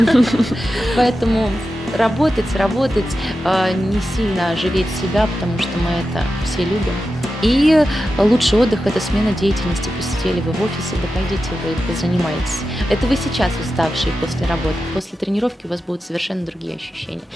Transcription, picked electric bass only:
0.00 0.20 E1 medium
0.22 0.42 A1 loud
0.43 0.62 E1 medium
0.64 0.83 B1 loud
0.84 1.04 A#1 medium
1.05 1.24 E1 medium
1.25 1.45 G1 medium
1.46 1.85 E1 medium
1.87 2.07 A1 medium
2.08 2.27 E1 medium
2.29 2.48 B1 medium
2.49 2.69 A#1 medium
2.69 2.89 E1 medium
2.91 3.10 G1 medium
3.11 3.50 E1 loud
3.53 3.72 A1 medium
3.73 3.93 E1 medium
3.94 4.13 F1 medium
4.15 4.34 B1 loud
4.35 4.54 A1 medium
4.55 4.75 D2 medium
4.77 5.15 E1 medium
5.18 5.37 A#1 medium
5.38 5.58 E1 medium
5.59 5.78 C2 loud
5.79 5.99 B1 loud
6.01 6.20 E1 medium
6.21 6.40 C2 medium
6.41 6.80 E1 loud
6.83 7.02 A#1 loud
7.03 7.23 E1 medium
7.24 7.43 C2 loud
7.45 7.64 B1 loud
7.65 7.84 E1 loud
7.86 8.05 C2 medium
8.07 8.45 E1 loud
8.48 8.67 A#1 loud
8.68 8.87 E1 loud
8.89 9.08 C2 loud
9.10 9.29 B1 loud
9.29 9.49 E1 medium
9.51 9.70 C2 loud
9.72 10.10 E1 loud
10.13 10.32 A#1 loud
10.33 10.53 E1 medium
10.53 10.92 F1 medium
10.95 11.14 E1 medium
11.16 11.35 F1 medium
11.37 11.75 E1 loud
11.78 11.97 A#1 loud
11.98 12.17 E1 medium
12.19 12.38 C2 loud
12.39 12.58 B1 loud
12.60 12.79 E1 medium
12.80 12.99 C2 loud
13.01 13.39 E1 loud
13.42 13.61 A#1 loud
13.62 13.81 E1 medium
13.83 14.02 C2 loud
14.03 14.22 B1 loud
14.24 14.43 E1 medium
14.44 14.63 C2 medium
14.64 14.99 E1 loud

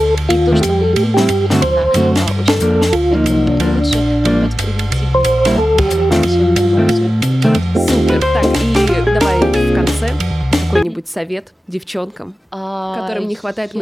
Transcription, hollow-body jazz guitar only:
0.51 0.62 D#3 medium
0.51 0.63 A3 medium
0.51 0.63 C4 medium
1.18 1.28 G3 medium
1.18 1.29 C4 medium
1.18 1.29 E4 medium
1.51 1.62 D3 medium
1.51 1.62 A3 medium
1.51 1.62 C4 medium
1.51 1.62 F#4 medium
1.96 2.14 D3 soft
1.96 2.14 A3 medium
1.96 2.14 C4 medium
1.96 2.14 F#4 medium
2.61 2.79 F3 soft
2.61 2.80 A#3 medium
2.61 2.80 D4 medium
3.14 3.57 F3 medium
3.14 3.58 A#3 medium
3.60 3.78 F3 medium
3.60 3.79 A#3 medium
3.60 3.79 D4 medium
4.25 4.44 F3 medium
4.25 4.45 A#3 medium
4.25 4.45 D4 medium
5.46 5.57 G3 medium
5.46 5.57 A#3 medium
5.46 5.57 E4 medium
6.11 6.22 D#3 medium
6.11 6.23 A3 medium
6.11 6.23 C4 medium
6.77 6.88 D#3 medium
6.77 6.89 A3 medium
6.77 6.89 C4 medium
7.44 7.55 D#3 medium
7.44 7.55 A3 medium
7.44 7.56 C4 medium
8.10 8.22 B4 medium
8.22 8.72 C5 medium
8.76 8.88 G4 medium
8.89 9.06 F4 medium
9.07 9.20 G#4 medium
9.21 9.41 A#4 medium
9.42 9.54 G4 medium
9.54 10.08 G#4 medium
10.75 10.83 G#4 medium

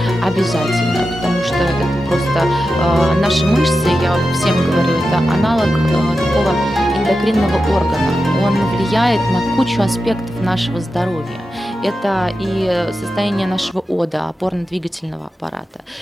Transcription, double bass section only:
0.00 0.29 A#1 medium
0.36 0.87 A#1 loud
0.94 1.45 A#1 medium
1.52 2.03 C#2 loud
2.09 2.61 C#2 medium
2.68 3.19 D#2 loud
3.26 3.78 D#2 loud
3.84 4.36 F1 loud
4.42 4.94 F1 medium
5.01 5.53 D#2 loud
5.59 6.11 D#2 medium
6.18 6.70 C#2 loud
6.77 7.29 C#2 medium
7.35 7.88 D#2 medium
7.94 8.48 F1 medium
8.55 9.08 A#1 loud
9.15 9.69 A#1 medium
9.76 10.29 A#1 medium
10.36 10.89 A#1 medium
10.97 11.51 A#1 medium
11.55 12.13 A#2 soft
12.14 12.72 A1 soft
12.73 13.31 A2 soft
13.32 13.71 A#1 soft

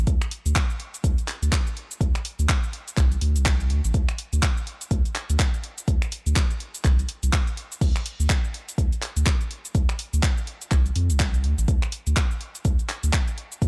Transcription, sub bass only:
0.07 0.18 D2 loud
0.46 0.53 D2 loud
1.04 1.15 D2 loud
1.42 1.50 D2 medium
2.01 2.11 D2 loud
2.39 2.47 D2 loud
2.97 3.16 C2 medium
3.22 3.37 D2 loud
3.36 3.72 C2 medium
3.70 3.81 D2 medium
3.85 3.92 A1 medium
3.94 4.05 D2 loud
4.33 4.40 D2 loud
4.91 5.02 D2 loud
5.30 5.37 D2 loud
5.88 5.98 D2 loud
6.26 6.34 D2 loud
6.85 7.04 C2 medium
7.23 7.30 C2 medium
7.81 7.92 D2 loud
8.20 8.27 D2 loud
8.78 8.89 D2 loud
9.16 9.24 D2 loud
9.75 9.85 D2 loud
10.13 10.21 D2 loud
10.71 10.91 C2 medium
10.96 11.11 F2 loud
11.10 11.45 C2 medium
11.44 11.55 D2 medium
11.58 11.66 A1 medium
11.68 11.79 D2 loud
12.07 12.14 D2 loud
12.65 12.76 D2 loud
13.04 13.11 D2 medium
13.62 13.68 D2 loud

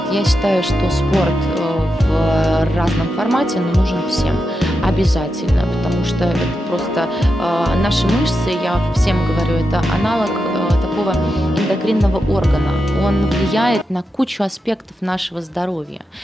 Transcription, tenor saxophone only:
0.00 0.25 D#4 loud
0.26 1.15 F4 loud
1.13 2.01 D#4 loud
2.00 2.60 C#4 loud
2.87 3.76 B3 medium
3.74 5.05 D#4 loud
5.49 6.37 C#4 medium
6.36 7.24 D#4 medium
7.23 8.11 F4 loud
8.09 8.98 D#4 loud
8.96 9.56 F#4 loud
9.83 10.71 F4 loud
10.70 12.00 D#4 medium
12.44 13.27 B3 loud
13.31 13.82 D#4 loud

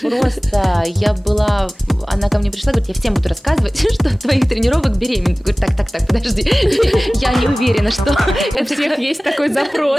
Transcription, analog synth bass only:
0.43 0.49 G1 loud
0.54 0.59 G1 medium
0.75 0.80 G2 medium
0.96 1.01 G2 medium
1.27 1.33 C2 medium
1.37 1.43 C2 medium
1.58 1.64 D1 medium
1.79 1.85 D1 medium
2.11 2.17 G1 medium
2.21 2.27 G1 medium
2.42 2.48 G1 medium
2.63 2.69 G1 medium
2.95 3.01 D1 medium
3.05 3.11 D1 medium
3.26 3.32 C2 medium
3.47 3.53 C2 medium
3.79 3.85 G1 medium
3.89 3.95 G1 medium
4.10 4.16 G2 medium
4.31 4.37 G2 medium
4.63 4.68 C2 medium
4.73 4.79 C2 medium
4.94 5.00 D1 medium
5.15 5.21 D1 medium
5.47 5.52 G1 loud
5.57 5.63 G1 medium
5.78 5.84 G1 medium
5.99 6.05 G1 medium
6.30 6.36 D1 medium
6.41 6.47 D1 medium
6.62 6.68 C2 medium
6.83 6.89 C2 medium
7.14 7.20 G1 medium
7.25 7.31 G1 medium
7.46 7.52 G2 medium
7.67 7.73 G2 medium
7.98 8.04 C2 medium
8.09 8.15 C2 medium
8.30 8.36 D1 medium
8.51 8.55 D1 medium

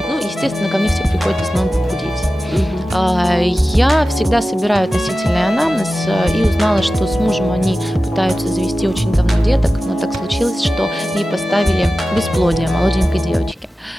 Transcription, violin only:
0.00 0.34 D5 medium
0.37 0.44 E5 medium
0.54 1.17 D5 loud
1.21 1.57 C#5 medium
1.56 1.91 B4 medium
1.89 2.40 D5 medium
4.92 5.11 C#5 medium
5.09 5.93 E5 loud
5.94 6.62 D5 loud
6.61 6.87 C#5 medium
6.87 6.96 C#5 medium
6.95 7.62 B4 medium
10.65 11.18 D5 medium
11.16 11.33 E5 medium
11.33 12.02 D5 loud
12.00 12.36 C#5 medium
12.34 12.68 B4 medium
12.69 13.15 D5 medium

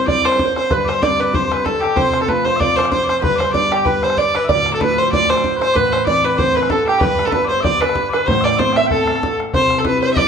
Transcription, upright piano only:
0.00 0.66 C2 medium
0.00 0.67 C3 medium
0.07 0.38 G3 soft
0.07 0.38 C4 soft
0.07 0.38 E4 medium
0.70 1.93 G1 medium
0.70 1.93 G2 medium
1.02 1.32 G3 medium
1.02 1.33 C4 soft
1.02 1.33 D4 medium
1.33 1.64 G3 soft
1.33 1.65 C4 soft
1.33 1.65 D4 soft
1.96 3.19 F1 medium
1.96 3.19 F2 medium
2.27 2.58 A3 medium
2.27 2.59 C4 soft
2.27 2.59 F4 medium
2.59 2.90 A3 soft
2.59 2.91 C4 soft
2.59 2.91 F4 medium
3.23 4.46 G1 medium
3.23 4.46 G2 medium
3.54 3.84 G3 medium
3.54 3.85 B3 soft
3.54 3.85 D4 medium
3.86 4.17 G3 soft
3.86 4.17 B3 soft
3.86 4.17 D4 medium
4.50 5.72 D1 medium
4.50 5.72 D2 medium
4.80 5.11 F3 medium
4.80 5.11 A3 soft
4.80 5.11 D4 medium
5.12 5.43 F3 soft
5.12 5.43 A3 soft
5.12 5.44 D4 medium
5.75 6.98 A1 medium
5.75 6.98 A2 medium
6.07 6.37 E3 medium
6.07 6.37 A3 soft
6.07 6.38 C4 medium
6.38 6.69 E3 medium
6.38 6.70 A3 soft
6.38 6.70 C4 medium
7.02 8.24 G1 medium
7.02 8.24 G2 medium
7.33 7.64 D3 medium
7.33 7.64 G3 soft
7.33 7.65 B3 medium
7.65 7.96 D3 soft
7.65 7.96 G3 soft
7.65 7.96 B3 medium
8.28 9.50 A1 medium
8.28 9.51 A2 medium
8.59 8.89 A3 medium
8.59 8.89 B3 soft
8.59 8.89 C4 medium
8.90 9.21 A3 soft
8.90 9.21 B3 soft
8.90 9.21 C4 medium
9.53 10.28 C2 medium
9.53 10.28 C3 medium
9.85 10.15 G3 soft
9.85 10.15 C4 soft
9.85 10.16 E4 medium
10.17 10.28 G3 soft
10.17 10.28 C4 soft
10.17 10.28 E4 medium

